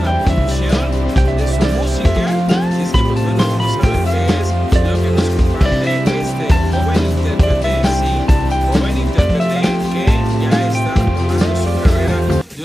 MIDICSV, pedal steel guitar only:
0, 0, Header, 1, 2, 480
1, 0, Start_track
1, 0, Tempo, 445765
1, 281, Time_signature, 4, 2, 24, 8
1, 13368, End_track
2, 0, Start_track
2, 0, Title_t, "Pedal steel guitar"
2, 0, Program_c, 0, 26
2, 1268, Note_on_c, 0, 79, 92
2, 1371, Note_off_c, 0, 79, 0
2, 1377, Note_on_c, 0, 76, 93
2, 1485, Note_off_c, 0, 76, 0
2, 1518, Note_on_c, 0, 74, 77
2, 1616, Note_off_c, 0, 74, 0
2, 1646, Note_on_c, 0, 76, 78
2, 1740, Note_off_c, 0, 76, 0
2, 1771, Note_on_c, 0, 74, 92
2, 1979, Note_off_c, 0, 74, 0
2, 2001, Note_on_c, 0, 72, 100
2, 2214, Note_off_c, 0, 72, 0
2, 5121, Note_on_c, 0, 74, 87
2, 5335, Note_off_c, 0, 74, 0
2, 5352, Note_on_c, 0, 69, 93
2, 5803, Note_off_c, 0, 69, 0
2, 12289, Note_on_c, 0, 76, 110
2, 12518, Note_off_c, 0, 76, 0
2, 12560, Note_on_c, 0, 74, 85
2, 12773, Note_off_c, 0, 74, 0
2, 12782, Note_on_c, 0, 76, 85
2, 13004, Note_off_c, 0, 76, 0
2, 13030, Note_on_c, 0, 72, 96
2, 13368, Note_off_c, 0, 72, 0
2, 13368, End_track
0, 0, End_of_file